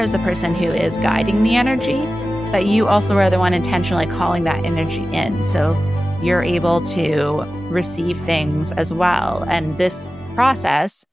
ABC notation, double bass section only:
X:1
M:3/4
L:1/8
Q:1/4=68
K:Em
V:1 name="Double bass section" clef=bass
A,,,2 A,,,2 A,,,2 | G,,,2 G,,,2 G,,,2 | G,,,2 G,,,2 G,,,2 | F,,,2 F,,,2 F,,,2 |]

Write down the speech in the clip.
is the person who is guiding the energy, but you also are the one intentionally calling that energy in. So you're able to receive things as well. And this process,